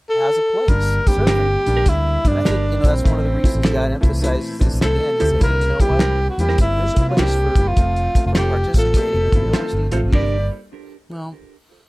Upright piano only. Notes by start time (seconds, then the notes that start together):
0.68 D3 G3 A#3 D4
1.07 D3 G3 A#3 C4
1.28 D3 G3 A#3 C4
1.66 D3 G3 A#3 D4
1.87 D3 G3 A#3 E4
2.24 D3 G3 A#3 D4
2.45 D3 G3 A#3 D4
2.83 D3 G3 A#3 E4
3.04 E3 A3 C4 E4
3.43 E3 A3 C4 E4
3.63 E3 A3 C4 G4
4.01 E3 A3 C4 E4
4.21 E3 A3 C4 E4
4.60 E3 A3 C4 D4
4.81 E3 A3 C4 E4
5.19 E3 A3 C4 G4
5.39 G3 A#3 C4 E4
5.80 G3 A#3 C4 E4
6.00 G3 A#3 C4 E4
6.39 G3 A#3 C4 E4
6.59 G3 A#3 C4 E4
6.98 G3 A#3 C4 E4
7.20 G3 A#3 C4 D4
7.57 G3 A#3 C4 E4
7.78 F3 A3 C4 F4
8.15 F3 A3 C4 F4
8.37 F3 A3 C4 F4
8.74 F3 A3 C4 F4
8.95 F3 A3 C4 G4
9.33 F3 A3 C4 E4
9.54 F3 A3 C4 F4
9.91 F3 A3 C4 F4
10.13 G3 A#3 D4 G4